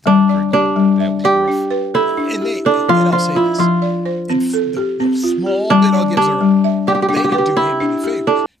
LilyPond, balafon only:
<<
  \new Staff \with { instrumentName = "Balafon" } { \time 12/8 \key g \mixolydian \tempo 4. = 85 r8 d''8 g'4 e''8 d''4 b'8 a'4 g'8 a'8~ | a'8 c''8 f'4 d''8 c''4 a'8 g'4 f'8 g'8~ | g'8 d''8 g'4 e''8 d''4 b'4. g'8 a'8 | }
  \new Staff \with { instrumentName = "Balafon" } { \time 12/8 \key g \mixolydian g4 r8 g4 r8 d'4 r8 d'4 r8 | f4 r8 f4 r8 c'4 r8 c'4 r8 | g4 r8 g4 r8 d'4 r8 d'4 r8 | }
>>